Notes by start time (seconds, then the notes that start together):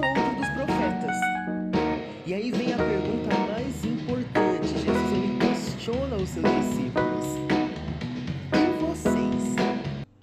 Already playing: C#2
0.03 A#5
0.15 A#3 D#4 F#4 A#4, finger snap, snare, closed hi-hat
0.42 D2 G#5, kick, closed hi-hat
0.56 snare
0.68 D#2 F#3 A#3 D#4 F#4 A#4, kick, snare, crash
0.82 F#5
1.08 F#5
1.22 F#5
1.35 G#5
1.47 F#3 A#3 D#4
1.73 D#2 A#3 D#4 F#4 A#4, kick, snare, crash
2.53 snare
2.66 snare
2.78 D#2 D#4 F#4 A#4, kick, crash
3.05 E2, kick, ride
3.30 A#3 D#4 F#4 A#4, finger snap, snare, ride
3.44 muted picked electric bass stroke
3.57 D#2, kick, ride
3.83 D#3, kick, ride
3.96 snare
4.08 A#1, kick, ride
4.35 A#3 D#4 F#4 G#4 A#4, finger snap
4.62 D#2, snare
4.75 snare
4.87 E2 G#3 B3 E4 F#4 A#4, kick, crash
4.95 B4
5.15 B1, kick, ride
5.28 ride
5.40 E3 G#3 E4 F#4 B4, finger snap, snare, ride
5.67 B1, kick, ride
5.93 D#2, kick, ride
6.19 kick, ride
6.32 E2
6.43 G#3 B3 E4 F#4 B4, finger snap, snare, ride
6.58 ride
6.71 A#1, kick, open hi-hat, ride
6.96 B1 D#4 F#4 B4, kick, hi-hat pedal, ride
7.23 C#2, ride
7.36 ride
7.50 B3 D#4 F#4 B4, finger snap, snare, ride
7.75 D#2, ride
7.88 kick
8.01 B2, kick, ride
8.15 snare
8.27 F#1, kick, ride
8.52 B3 D#4 F#4 B4, finger snap, snare, ride
8.80 D#2, ride
9.05 E2 G#3 B3 E4 F#4 B4, kick, ride
9.32 B1, kick, ride
9.45 ride
9.58 G#3 E4 F#4 B4, finger snap, snare, ride
9.84 C#2, kick, ride